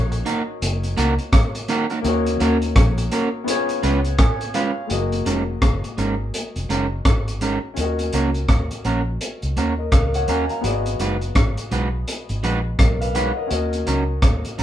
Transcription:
Already playing: A#1 A#3 C#4 D#4 F#4 C#5
0.12 muted clean electric guitar stroke, closed hi-hat
0.25 A#3 D#4 F#4 A#4, closed hi-hat
0.62 F#1, closed hi-hat
0.83 closed hi-hat
0.97 C#2 A#3 D#4 F#4 A#4, closed hi-hat
1.19 closed hi-hat
1.33 kick, cross-stick, closed hi-hat
1.55 closed hi-hat
1.68 A#3 D#4 F#4 A#4, closed hi-hat
1.90 A#3 D#4 F#4 A#4, closed hi-hat
2.01 D#2 A#3 C#4 D#4, closed hi-hat
2.06 F#4 C#5
2.26 closed hi-hat
2.40 D#2 A#3 C#4 F#4 A#4, closed hi-hat
2.62 closed hi-hat
2.76 A#1, kick, cross-stick, closed hi-hat
2.98 muted clean electric guitar stroke, closed hi-hat
3.12 A#3 C#4 F#4 A#4, closed hi-hat
3.44 B3 C#4 F4, closed hi-hat
3.49 G#4 C#5
3.69 closed hi-hat
3.83 C#2 G#3 C#4 F4 B4, closed hi-hat
4.04 closed hi-hat
4.19 G#5, kick, cross-stick, closed hi-hat
4.41 closed hi-hat
4.54 G#3 C#4 F4 B4 F5, closed hi-hat
4.87 F#1 A3 F#4, closed hi-hat
4.91 A#3 G#4 D#5
5.12 closed hi-hat
5.26 F1 G#3 C#4 D#4 A#4, closed hi-hat
5.62 F#1, kick, cross-stick, closed hi-hat
5.84 closed hi-hat
5.98 G#1 G#3 C#4 D#4 A#4, closed hi-hat
6.34 closed hi-hat
6.56 F1, closed hi-hat
6.69 F#1 G#3 C#4 D#4 A#4, closed hi-hat
7.05 G#1, kick, cross-stick, closed hi-hat
7.28 closed hi-hat
7.41 G#3 C#4 D#4 A#4, closed hi-hat
7.74 D#2 C#4 F4, closed hi-hat
7.78 A#4 D#5
7.83 F#4
7.99 closed hi-hat
8.12 C#2 A#3 C#4 F#4 A#4, closed hi-hat
8.34 closed hi-hat
8.49 D#2, kick, cross-stick, closed hi-hat
8.71 closed hi-hat
8.85 A#1 A#3 C#4 F#4 A#4, closed hi-hat
9.21 closed hi-hat
9.42 C#2, closed hi-hat
9.57 D#2 A#3 C#4 F#4 A#4, closed hi-hat
9.78 A#4 D#5
9.92 C#2 A#4 F5, kick, cross-stick, closed hi-hat
10.14 C#5 F#5, closed hi-hat
10.28 D#2 A#3 C#4 F#4 A#4 D#5 G#5, closed hi-hat
10.49 F5 A#5, closed hi-hat
10.61 G#1 B3 F#4 G#4, closed hi-hat
10.67 D5
10.73 D#5
10.86 closed hi-hat
10.99 F#1 G#3 D#4 F#4 B4, closed hi-hat
11.21 closed hi-hat
11.35 G#1, kick, cross-stick, closed hi-hat
11.57 closed hi-hat
11.71 B1 G#3 D#4 F#4 B4, closed hi-hat
12.08 closed hi-hat
12.29 G#1, closed hi-hat
12.43 A#1 G#3 D#4 F#4 B4, closed hi-hat
12.79 B1 A#4 D#5, kick, cross-stick, closed hi-hat
13.01 B4 F5, closed hi-hat
13.15 G#3 D#4 F#4 B4 C#5 F#5, closed hi-hat
13.36 A#4 D#5
13.47 C#4 F#4, closed hi-hat
13.51 D#2 A#4 D#5
13.73 closed hi-hat
13.87 C#2 F#3 C#4 D#4 A#4, closed hi-hat
14.22 D#2, kick, cross-stick, closed hi-hat
14.45 closed hi-hat
14.58 A#1 F#3 C#4 D#4 A#4, closed hi-hat

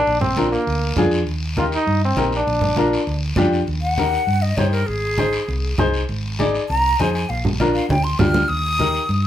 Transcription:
Already playing: D4
0.07 A#1, high conga, long guiro
0.21 C4, low conga
0.37 D4 F4 A#4, high conga, short guiro
0.52 A#3, short guiro
0.67 D2, high conga, long guiro
0.96 F2 D4 F4 G#4, high conga, low conga, short guiro
1.11 short guiro
1.27 D#2, high conga, long guiro
1.57 D#4 F4 G4 A#4, high conga, short guiro
1.72 D#4, short guiro
1.87 G2, high conga, long guiro
2.05 C4
2.17 A#1 D#4 G4 A#4, high conga, short guiro
2.32 short guiro
2.37 D4
2.47 A#1, high conga, long guiro
2.61 low conga
2.76 D4 F4 A#4, high conga, short guiro
2.93 short guiro
3.07 D2, high conga, long guiro
3.36 F2 D4 F4 G4, high conga, low conga, short guiro
3.53 short guiro
3.67 D#2, high conga, long guiro
3.82 F#5
3.98 D#4 G4 A#4, high conga, short guiro
4.13 short guiro
4.27 G2, high conga, long guiro
4.42 D#5
4.57 G2 D#4 G4 C5 C#5, high conga, short guiro
4.71 A#4, short guiro
4.87 G#1 G#4, high conga, long guiro
5.17 D#4 G#4 C5, high conga, short guiro
5.33 short guiro
5.48 C2, high conga, long guiro
5.78 C2 D#4 G#4 C5, high conga, low conga, short guiro
5.94 short guiro
6.09 G#1, high conga, long guiro
6.39 D#4 G#4 D5, high conga, short guiro
6.55 short guiro
6.69 C2 A#5, high conga, long guiro
7.00 F2 D#4 G#4 C5 G#5, high conga, short guiro
7.14 G#5, short guiro
7.29 A#1 F5, high conga, long guiro
7.45 low conga
7.60 D4 F4 A#4, high conga, short guiro
7.75 F5, short guiro
7.89 D2 G5, high conga, long guiro
8.04 C6
8.19 D2 D4 F4 G4 F6, low conga, short guiro
8.34 low conga, short guiro
8.48 D#2 D#6, high conga, long guiro
8.79 D#4 G4 A#4, high conga, short guiro
8.94 short guiro
9.09 G2, high conga, long guiro

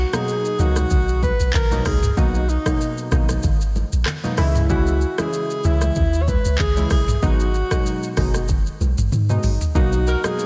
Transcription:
Already playing: F#4
0.13 B2 F#3 A#3 D#4 G#4, cross-stick, high conga, shaker
0.28 shaker
0.45 shaker
0.59 C#2 B2 F#3 A#3 D#4 F#4, low conga, shaker
0.76 cross-stick, high conga, shaker
0.90 B1, kick, low conga, shaker
1.08 shaker
1.23 B4, kick, high conga, shaker
1.40 B1, shaker
1.53 A#1 A#4, kick, clap, low conga, shaker
1.71 B2 F#3 A#3 D#4, high conga, shaker
1.85 C#2 G#4, kick, cross-stick, open hi-hat, shaker
2.03 mid tom, shaker
2.12 G#4
2.17 B1 B2 F#3 A#3 D#4 F#4, kick, low conga, shaker
2.34 high conga, shaker
2.49 D#4, shaker
2.66 B2 F#3 A#3 D#4, kick, cross-stick, high conga, shaker
2.81 shaker
2.98 shaker
3.11 A#1 B2 F#3 A#3 D#4, kick, cross-stick, low conga, shaker
3.29 cross-stick, high conga, shaker
3.43 G#1, kick, low conga, shaker
3.61 shaker
3.76 high conga, shaker
3.93 A#1, shaker
4.06 cross-stick, clap, low conga, shaker
4.24 B2 F#3 A#3 D#4, high conga, shaker
4.37 C#2 C#3 E3 G#3 E4, cross-stick, open hi-hat, shaker
4.55 mid tom, shaker
4.69 C#3 E3 G#3 E4 F#4, kick, low conga, shaker
4.87 high conga, shaker
5.01 shaker
5.18 C#3 E3 G#3 E4 G#4, cross-stick, high conga, shaker
5.33 shaker
5.50 shaker
5.64 C#2 C#3 E3 G#3 E4, low conga, shaker
5.81 cross-stick, high conga, shaker
5.95 D#2, kick, low conga, shaker
6.13 shaker
6.22 C#5
6.28 B4, kick, high conga, shaker
6.45 C#2, shaker
6.58 C#2 G#4, kick, clap, low conga, shaker
6.77 C#3 E3 G#3 E4, high conga, shaker
6.90 B1 G#4, kick, cross-stick, open hi-hat, shaker
7.08 mid tom, shaker
7.22 G#1 B2 F#3 G#3 D#4 F#4, kick, low conga, shaker
7.40 high conga, shaker
7.54 shaker
7.71 B2 F#3 G#3 D#4, kick, cross-stick, high conga, shaker
7.86 shaker
8.03 shaker
8.17 F#1 B2 F#3 G#3 D#4, kick, cross-stick, open hi-hat, low conga, shaker
8.34 cross-stick, high conga, shaker
8.48 kick, low conga, shaker
8.66 shaker
8.81 B1, high conga, shaker
8.98 G#1, mid tom, shaker
9.12 G#2, high tom, low conga, shaker
9.29 B2 F#3 G#3 D#4, mid tom, high conga, shaker
9.43 G#1, mid tom, open hi-hat, shaker
9.61 floor tom, shaker
9.75 B1 B2 F#3 A#3 D#4 F#4, kick, low conga, shaker
9.92 high conga, shaker
10.07 D#4 F#4 A#4, shaker
10.24 B2 F#3 A#3 D#4 G#4, cross-stick, high conga, shaker
10.39 shaker

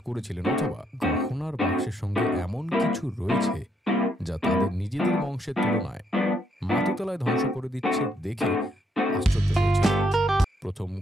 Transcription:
0.45 D3 A3 C4 F#4
1.02 D3 A3 C4 F#4
1.59 D3 A3 C4 F#4
2.16 D3 A3 C4 F#4
2.72 C3 G3 A#3 E4
3.29 C3 G3 A#3 E4
3.87 C3 G3 A#3 E4
4.43 C3 G3 A#3 E4
5.00 G2 F3 B3 D4
5.56 G2 F3 B3 D4
6.13 G2 F3 B3 D4
6.69 G2 F3 B3 D4
7.26 D3 A3 C4 F#4
7.84 D3 A3 C4 F#4
8.41 D3 A3 C4 F#4
8.96 D3 A3 C4 F#4
9.26 G1, kick, crash
9.54 F4, closed hi-hat
9.82 G3 B3 F4 G4 A4, snare, closed hi-hat
10.11 A#4, closed hi-hat
10.29 G4
10.40 G2, kick, closed hi-hat

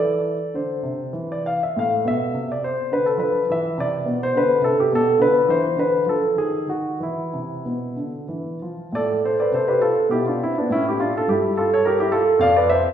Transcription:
Already playing: E3 A4 D5
0.54 D3 C5
0.83 C3
1.13 E3
1.32 D5
1.46 F5
1.63 E5
1.76 A2 A4 F5
2.05 B2 E5
2.34 C3
2.52 D5
2.64 C5
2.91 D3 B4
3.06 A4
3.17 F3 B4
3.50 E3 E4 E5
3.78 C3 D5
4.06 B2
4.23 C5
4.35 D3 B4
4.61 C3 A4
4.80 G4
4.93 B2 A4
5.18 D3 F4 B4
5.49 E3 C5
5.76 D3 B4
6.06 F3 A4
6.36 D#3 G#4
6.67 D#3 F#4
7.00 E3 E4
7.33 C3
7.65 B2
7.96 D3
8.28 E3
8.62 F3
8.92 A2 A4 D5
9.25 A4 C5
9.40 B4 D5
9.52 C3 A4 C5
9.68 G4 B4
9.81 F4 A4
10.09 B2 E4 G4
10.27 D4 F4
10.43 C4 E4
10.58 B3 D4
10.70 A2 E4
10.74 C#4
10.89 E4 G4
11.00 D4 F4
11.17 F4 A4
11.28 G2 E4 G4
11.57 F4 A4
11.74 A4 C#5
11.85 G4 A#4
12.00 E4 G4
12.12 F4 A4
12.39 F2 D5 F5
12.56 B4 D5
12.70 C5 E5

